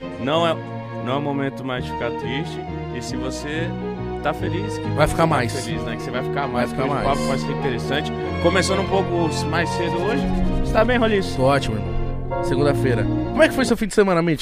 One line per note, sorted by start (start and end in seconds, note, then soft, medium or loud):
0.00 0.34 F2 soft
0.00 0.50 F3 soft
0.00 0.34 C4 soft
0.00 0.18 F4 soft
0.00 0.35 A4 soft
0.00 0.35 C5 medium
0.00 0.22 D#5 soft
0.20 0.82 F4 soft
0.20 0.37 A4 soft
0.20 0.35 C5 soft
0.35 1.58 A#2 soft
0.35 1.81 A#2 soft
0.35 1.58 C#4 soft
0.35 1.58 F4 soft
0.35 1.53 A#4 soft
0.35 1.53 C#5 soft
0.51 1.62 F3 soft
0.67 1.46 C#4 soft
0.84 1.31 F4 soft
1.00 2.65 A#4 soft
1.16 1.81 C#5 soft
1.32 1.81 F4 soft
1.48 1.81 C#4 soft
1.63 1.80 F3 soft
1.78 2.16 D#2 soft
1.78 2.16 D#3 medium
1.78 3.13 D#3 soft
1.78 2.00 A#3 soft
1.78 1.99 D#4 soft
1.78 2.20 A#4 medium
1.78 2.20 A#5 medium
2.01 2.21 A#3 soft
2.01 3.13 A#3 soft
2.01 2.21 D#4 soft
2.23 2.60 D#2 soft
2.23 2.60 D#3 soft
2.23 2.43 A#3 soft
2.23 2.43 D#4 soft
2.23 3.54 F#4 soft
2.23 2.45 G#4 medium
2.23 2.45 G#5 medium
2.44 2.66 A#3 soft
2.44 2.66 D#4 soft
2.44 2.67 F#4 soft
2.44 3.76 D#5 soft
2.44 2.67 F#5 medium
2.67 3.04 D#2 soft
2.67 3.04 D#3 soft
2.67 2.87 A#3 soft
2.67 2.87 D#4 soft
2.67 3.10 F4 soft
2.67 3.12 A#4 soft
2.67 3.11 F5 soft
2.88 3.10 A#3 soft
2.88 3.09 D#4 soft
2.88 4.19 D#4 soft
3.10 3.48 B1 medium
3.10 3.47 B2 medium
3.10 4.43 B2 soft
3.10 3.30 B3 soft
3.10 3.39 D#4 soft
3.10 3.31 D#4 soft
3.10 3.40 D#5 medium
3.32 4.43 F#3 soft
3.32 3.53 B3 soft
3.32 3.53 D#4 soft
3.40 3.55 F4 soft
3.40 3.55 F5 soft
3.54 3.91 B1 medium
3.54 3.91 B2 soft
3.54 3.75 B3 soft
3.54 3.75 D#4 soft
3.54 3.84 F#4 medium
3.54 4.43 F#4 soft
3.54 3.83 F#5 medium
3.77 3.96 B3 soft
3.77 3.96 D#4 soft
3.77 5.05 D#5 soft
3.83 3.98 G#4 soft
3.83 3.98 G#5 medium
3.97 4.34 B1 soft
3.97 4.34 B2 soft
3.97 4.18 B3 soft
3.97 4.18 D#4 soft
3.97 4.40 F#4 soft
3.97 5.26 B4 soft
3.97 4.41 F#5 medium
4.19 4.40 B3 soft
4.19 4.40 D#4 soft
4.19 5.48 D#4 soft
4.41 4.78 G#1 medium
4.41 4.77 G#2 medium
4.41 5.72 G#2 soft
4.41 4.62 B3 soft
4.41 4.62 D#4 soft
4.41 4.84 A#4 medium
4.41 4.85 A#5 medium
4.63 5.70 D#3 soft
4.63 4.83 B3 soft
4.63 4.83 D#4 soft
4.84 5.21 G#1 soft
4.84 5.21 G#2 soft
4.84 5.04 B3 soft
4.84 5.04 D#4 soft
4.84 5.72 G#4 soft
4.84 5.06 G#4 soft
4.84 5.06 G#5 medium
5.06 5.26 B3 soft
5.06 5.26 D#4 soft
5.06 5.28 F#4 medium
5.06 6.33 D#5 soft
5.06 5.28 F#5 medium
5.27 5.64 G#1 medium
5.27 5.63 G#2 medium
5.27 5.48 B3 soft
5.27 5.48 D#4 soft
5.27 5.70 F4 soft
5.27 5.72 B4 soft
5.27 5.70 F5 medium
5.49 5.70 B3 soft
5.49 6.75 D#4 soft
5.49 5.70 D#4 soft
5.70 6.05 D#2 medium
5.70 6.06 D#2 medium
5.70 6.97 D#3 soft
5.70 5.90 A#3 soft
5.70 5.79 D#4 soft
5.70 5.91 F#4 soft
5.70 5.99 D#5 medium
5.92 6.12 A#3 soft
5.92 7.18 A#3 soft
5.92 6.11 F#4 soft
5.99 6.04 F4 soft
5.99 6.13 F5 medium
6.12 6.48 D#2 medium
6.12 6.32 A#3 medium
6.12 6.40 F#4 medium
6.12 6.33 F#4 soft
6.12 7.39 F#4 soft
6.12 6.21 F#5 medium
6.33 6.54 A#3 soft
6.33 6.54 F#4 soft
6.33 7.61 D#5 soft
6.41 6.55 G#4 medium
6.41 6.47 G#5 medium
6.55 6.90 D#2 medium
6.55 6.91 D#2 medium
6.55 6.74 A#3 soft
6.55 6.97 F#4 medium
6.55 6.74 F#4 soft
6.55 7.83 A#4 soft
6.55 6.97 F#5 medium
6.75 6.96 A#3 soft
6.75 8.04 D#4 soft
6.75 6.96 F#4 soft
6.97 8.22 D#2 medium
6.97 8.23 D#2 medium
6.97 8.29 D#3 medium
6.97 7.37 A#3 soft
6.97 7.37 F#4 soft
6.97 7.40 C5 medium
6.97 7.41 C6 medium
7.19 8.28 A#3 soft
7.40 7.83 A#3 medium
7.40 7.82 F#4 medium
7.40 8.28 F#4 soft
7.40 7.62 A#4 medium
7.40 7.48 A#5 medium
7.62 7.83 G#4 medium
7.62 8.28 D#5 soft
7.62 7.70 G#5 medium
7.83 8.26 A#3 medium
7.83 8.26 F#4 medium
7.83 8.29 A#4 soft
7.83 8.26 F#5 medium
8.05 8.28 D#4 soft
8.26 9.55 F1 medium
8.26 9.55 F2 medium
8.26 9.59 F2 medium
8.26 8.69 A3 medium
8.26 8.69 F4 medium
8.26 8.69 C#5 medium
8.26 8.69 C#6 medium
8.48 9.59 C3 soft
8.69 9.13 A3 medium
8.69 10.00 F4 soft
8.69 9.13 F4 medium
8.69 8.91 C5 medium
8.69 8.92 C6 medium
8.91 9.13 A#4 medium
8.91 9.59 C5 medium
8.91 9.00 A#5 medium
9.13 9.57 A3 medium
9.13 9.55 F4 medium
9.13 9.56 A4 medium
9.13 9.59 A4 soft
9.13 9.56 A5 medium
9.35 9.59 C4 soft
9.57 10.45 F#1 medium
9.57 10.45 F#2 medium
9.57 10.47 F#2 medium
9.57 10.43 C#4 medium
9.57 10.43 F4 medium
9.57 10.01 A#4 medium
9.57 10.00 A#5 medium
9.79 10.47 C#3 soft
10.00 10.47 F4 soft
10.00 10.23 G#4 medium
10.00 10.22 G#5 medium
10.22 10.34 F#4 medium
10.22 11.60 A#4 soft
10.22 10.34 F#5 medium
10.34 10.46 F4 soft
10.34 10.46 F5 medium
10.44 10.91 C2 soft
10.44 10.91 C3 medium
10.44 10.93 C3 soft
10.44 10.89 A#3 soft
10.44 10.90 D#4 soft
10.44 10.67 D#4 medium
10.44 10.66 D#5 medium
10.67 10.76 D#4 soft
10.67 10.93 F#4 soft
10.67 12.07 C5 soft
10.67 10.90 D#5 medium
10.90 12.08 F1 soft
10.90 12.08 F2 soft
10.90 11.83 F2 soft
10.90 11.82 A#3 soft
10.90 11.83 C4 soft
10.90 12.06 F4 medium
10.90 12.05 F5 medium
11.15 11.87 C3 soft
11.38 12.07 F4 soft
11.61 11.86 A#4 soft
11.85 12.33 F2 soft
11.85 12.11 A3 soft
11.85 12.10 C4 soft
11.85 12.17 F4 medium
12.08 12.76 F4 soft
12.08 12.33 C5 soft
12.21 12.32 F#4 soft
12.30 13.70 A#1 medium
12.30 13.70 A#2 medium
12.30 13.67 A#2 soft
12.30 12.47 F3 soft
12.30 13.64 C#4 medium
12.30 12.99 F4 medium
12.30 12.47 C#5 medium
12.30 13.70 F5 medium
12.30 12.47 F5 soft
12.30 12.52 A#5 medium
12.30 13.64 A#5 soft
12.47 13.52 F3 soft
12.62 13.37 A#3 soft
12.78 13.22 F4 soft
12.93 13.70 C#5 soft
13.02 13.24 D#4 medium
13.08 13.70 A#4 soft
13.23 13.70 F4 soft
13.23 13.57 F4 medium
13.38 13.70 A#3 soft
13.53 13.70 F3 soft
13.59 13.69 G#4 medium